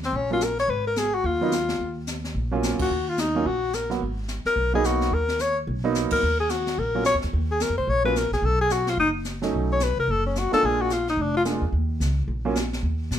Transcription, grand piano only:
0.31 F#3 A#3 C#4 F4
1.41 F#3 A#3 B3 D#4
2.51 F#3 A#3 C#4 F4
3.35 F#3 A#3 C#4 F4
3.90 F#3 A#3 B3 F#4
4.74 F#3 A#3 B3 D#4
5.84 F#3 A#3 B3 D#4
6.95 F#3 A#3 C#4 F4
8.04 F#3 A#3 C#4 F4
9.42 F#3 A3 C#4 D#4
10.52 G#3 A#3 D4 F4
11.45 G#3 A#3 D4 F4
12.45 F#3 A#3 C#4 F4

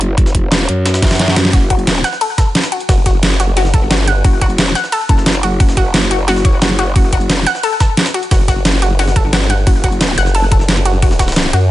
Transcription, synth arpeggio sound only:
1.53 F#4
1.70 F#4
2.04 F#5
2.21 A4
2.38 A4
2.72 F#4
2.89 F#4
3.06 F#4
3.40 F#4
3.57 F#4
3.74 A4
3.91 F#4
4.08 F#5
4.25 F#4
4.41 F#4
4.75 F#5
4.92 A4
5.09 A4
5.43 F#4
5.60 F#4
5.77 F#4
6.11 F#4
6.28 F#4
6.45 C#5
6.62 F#4
6.79 F#4
6.96 F#4
7.13 F#4
7.47 F#5
7.63 A4
7.80 A4
8.14 F#4
8.31 F#4
8.48 F#4
8.82 F#4
8.99 F#4
9.16 A4
9.33 F#4
9.50 F#5
9.67 F#4
9.84 F#4
10.18 F#5
10.35 A4
10.52 A4
10.86 F#4
11.02 F#4
11.19 F#4
11.53 F#4

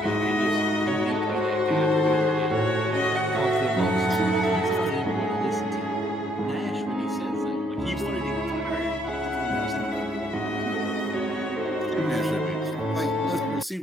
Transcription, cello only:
0.04 D#4
1.30 F#4
1.71 A4
2.11 G#4
2.51 F#4
3.77 A4
5.08 G#4
7.79 E4
9.08 C#4
10.34 C4
11.56 D#4
11.96 E4
12.36 D#4
12.77 C#4

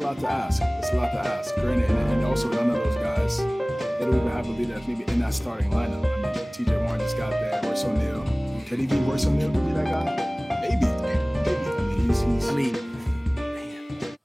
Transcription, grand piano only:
Already playing: G3 C4 D4 F4
0.24 A5
0.29 G5
0.61 F5
0.83 D#5
1.04 F5
1.25 D#5
1.47 D5
1.68 C5
1.88 A3 A#3 F4 D5
2.11 C5
2.32 A#4
2.53 D5
2.75 C5
2.96 D5
3.17 A#4
3.38 G4
3.60 C5
3.82 D5
4.02 A#4
4.12 G3 A#3 D#4
5.71 G3 A#3 D#4
6.03 C5
6.23 D#5
6.67 D5
7.00 C5
7.31 D#5
7.52 F5
7.62 G3 C4 D4 D5
8.90 F#3 G#3 C#4 D#4
9.54 F3 G3 C4 D4
9.86 G5
10.07 F5
10.18 G5
10.50 F5
10.82 G3 A#3 D#4 D#5
11.03 C5
11.35 D5
11.46 C5
11.66 A#4
12.09 G3 A#3 F4 G4 A4
12.42 A#3 A#4
13.37 D4 D5

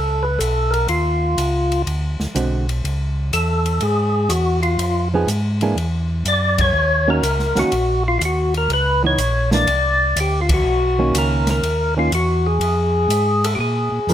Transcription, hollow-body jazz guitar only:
2.35 D3 G#3 C4 F#4
5.14 F3 B3 D#4 G#4
5.62 E3 A#3 D4 G#4
7.08 D#3 A#3 C#4 F#4
7.56 D#3 A#3 C#4 F#4
9.04 E3 B3 D#4
9.53 E3 A#3 D4
10.99 D#3 A#3 C#4
11.97 D#3 A#3 C#4
14.10 F3

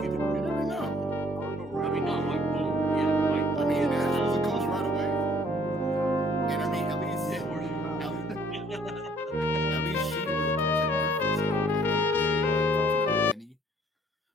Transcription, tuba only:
Already playing: D2
0.79 G1
1.72 F1
2.64 G1
3.56 F1
4.49 G1
5.45 G#1
7.38 A#1
9.32 D#2
10.27 D#2
11.20 G#1
12.14 D#2
13.07 A1

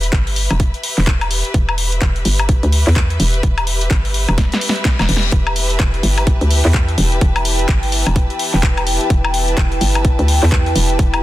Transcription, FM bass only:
Already playing: E1
0.13 G1
0.51 E1
0.98 E1
1.54 E1
2.02 E1
2.25 G1
2.63 D2
2.87 E2
3.20 E1
3.43 E1
3.91 G1
4.29 E1
5.00 E1
5.09 E1
5.32 E1
5.80 E1
6.03 G1
6.41 D2
6.65 E2
6.98 E1
7.21 E1
7.69 G1
8.07 E1
8.54 E1
9.10 E1
9.57 E1
9.81 G1
10.19 D2
10.43 E2
10.76 E1
10.99 E1

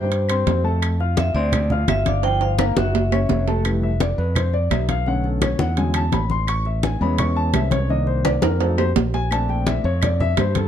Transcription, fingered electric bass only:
Already playing: G2
0.47 F2
1.34 D2
1.88 G1
2.77 F#1
3.29 F1
4.18 F2
4.70 B1
5.60 E2
6.12 A1
7.01 E2
7.54 C2
8.42 F2
8.96 A#1
9.84 F2
10.37 G2

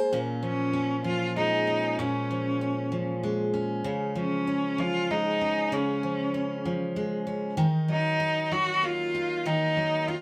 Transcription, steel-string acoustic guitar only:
Already playing: G#3 A#3 D#4 G#4 C5
0.13 A#2 C#4
0.43 F3
0.73 C#4
1.04 F3
1.36 G#3
1.67 C#4
1.99 A#2 C#4
2.31 F3
2.61 C#4
2.92 F3
3.23 G#3
3.54 C#4
3.84 C#3 C#4
4.15 F3
4.47 C#4
4.78 F3
5.10 G#3
5.41 C#4
5.72 C#3 C#4
6.03 F3
6.34 C#4
6.65 F3
6.96 G#3
7.27 C#4
7.57 D#3 D#4
7.88 F#3
8.20 D#4
8.52 F#3
8.83 A#3
9.15 D#4
9.46 D#3 D#4
9.77 F#3
10.08 D#4

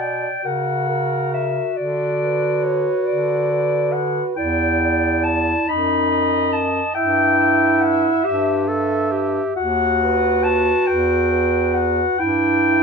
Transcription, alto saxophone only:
Already playing: D5
0.44 A#4
0.89 A#4
2.20 B4
3.51 B4
4.38 D5
4.82 D5
5.68 D#5
6.11 D#5
6.96 E5
7.39 E5
8.68 E5
10.02 B4
10.88 B4
11.31 B4
12.66 E4

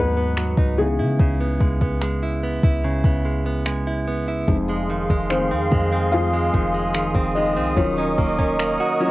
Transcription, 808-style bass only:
Already playing: D#2
0.57 C#2
1.00 C#3
1.19 C#2
1.60 C#2
2.63 C#2
3.04 C#2
4.48 F1
5.10 F1
5.52 F2
5.72 F2
6.54 F1
7.15 F1
7.57 C2
7.77 D#1
8.18 D#1

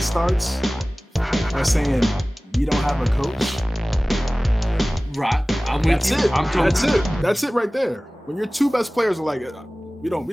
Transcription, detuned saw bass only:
Already playing: A1
0.46 C2
1.68 A1
2.72 A1
3.24 C2
3.58 A1
4.10 E1
4.45 A1
5.49 A1
6.01 C2
7.05 G1

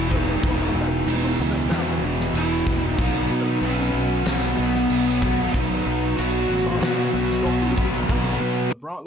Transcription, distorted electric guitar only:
Already playing: B2 E3 B3
0.11 E3
0.15 B2
0.44 E2 B2 E3
1.06 E2 B2 E3
1.69 E2 B2 E3
2.02 B2 E3
2.66 B2 E3
2.97 B2 F#3 B3
3.62 B2 F#3 B3
4.26 B2 F#3 B3
4.57 F#3 B3
5.22 F#3 B3
5.53 B2 F#3 B3
6.18 B2 F#3 B3
6.81 B2 F#3 B3
7.13 F#3 B3
7.77 F#3 B3
8.08 B2 F#3 B3

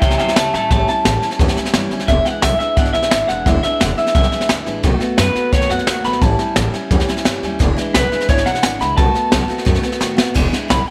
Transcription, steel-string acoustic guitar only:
0.02 A2 E3 G3 C#4 E4
0.19 G3 C#4 E4
0.36 E3 G3 C#4 E4
0.53 G3 C#4 E4
0.71 A2 E3 G3 C#4 E4
0.88 G3 C#4 E4
1.05 E3 G3 C#4 E4
1.23 G3 C#4 E4
1.41 A2 E3 G3 C#4 E4
1.57 G3 C#4 E4
1.74 E3 G3 C#4 E4
1.92 G3 C#4 E4
2.08 E2 B2 E3 G#3 D4 E4
2.25 E3 G#3 D4 E4
2.42 E3 G#3 D4 E4
2.60 E3 G#3 D4 E4
2.77 E2 B2 E3 G#3 D4 E4
2.95 E3 G#3 D4 E4
3.12 E3 G#3 D4 E4
3.29 E3 G#3 D4 E4
3.47 E2 B2 E3 G#3 D4 E4
3.63 E3 G#3 D4 E4
3.80 E3 G#3 D4 E4
3.98 E3 G#3 D4 E4
4.15 E2 B2 E3 G#3 D4 E4
4.32 E3 G#3 D4 E4
4.49 E3 G#3 D4 E4
4.66 E3 G#3 D4 E4
4.83 B2 D#3 A3 B3 F#4
5.00 A3 B3 F#4
5.17 D#3 A3 B3 F#4
5.36 A3 B3 F#4
5.52 B2 D#3 A3 B3 F#4
5.69 A3 B3 F#4
5.87 D#3 A3 B3 F#4
6.04 A3 B3 F#4
6.22 A2 E3 G3 C#4 E4
6.39 G3 C#4 E4
6.56 E3 G3 C#4 E4
6.74 G3 C#4 E4
6.91 A2 E3 G3 C#4 E4
7.08 G3 C#4 E4
7.25 E3 G3 C#4 E4
7.43 G3 C#4 E4
7.59 E2 B2 E3 G#3 D4 E4
7.76 E3 G#3 D4 E4
7.95 E3 G#3 D4 E4
8.12 E3 G#3 D4 E4
8.29 E2 B2 E3 G#3 D4 E4
8.45 E3 G#3 D4 E4
8.62 E3 G#3 D4 E4
8.79 E3 G#3 D4 E4
8.97 B2 D#3 A3 B3 F#4
9.14 A3 B3 F#4
9.31 D#3 F#4
9.48 A3 B3 F#4
9.65 B2 D#3 A3 B3 F#4
9.83 A3 B3 F#4
10.00 D#3 A3 B3 F#4
10.17 A3 B3 F#4
10.34 E2 B2 E3 G#3 D4 E4
10.52 E3 G#3 D4 E4
10.68 E3 G#3 D4 E4
10.86 D4 E4

